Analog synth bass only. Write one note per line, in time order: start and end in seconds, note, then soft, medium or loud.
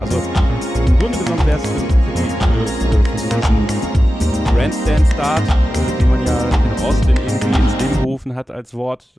0.11 0.20 F2 medium
0.24 0.33 F2 soft
0.35 0.45 F2 medium
0.49 0.58 A#2 medium
0.75 0.88 A#1 medium
0.87 0.96 F2 loud
1.26 1.35 A#2 loud
1.38 1.56 C#2 medium
1.64 1.73 G#2 medium
1.89 1.99 A#1 loud
2.15 2.24 F2 medium
2.29 2.39 F2 soft
2.41 2.50 F2 medium
2.54 2.63 A#2 medium
2.67 2.78 A#1 soft
2.81 2.94 A#1 medium
2.92 3.01 F2 loud
3.31 3.40 A#2 loud
3.43 3.61 C#2 medium
3.69 3.78 G#2 medium
3.95 4.04 G#1 loud
4.21 4.30 D#2 medium
4.34 4.44 D#2 soft
4.46 4.55 D#2 medium
4.59 4.68 G#2 medium
4.85 4.99 G#1 medium
4.97 5.07 D#2 loud
5.37 5.45 G#2 loud
5.49 5.67 C2 medium
5.75 5.84 D#2 medium
6.00 6.09 G#1 medium
6.26 6.35 D#2 medium
6.39 6.49 D#2 soft
6.51 6.61 D#2 medium
6.64 6.73 G#2 medium
6.77 6.88 G#1 soft
6.90 7.04 G#1 medium
7.03 7.12 D#2 loud
7.27 7.37 G#2 medium
7.42 7.73 G#2 medium
7.80 7.90 G#1 soft
7.93 8.02 G#1 loud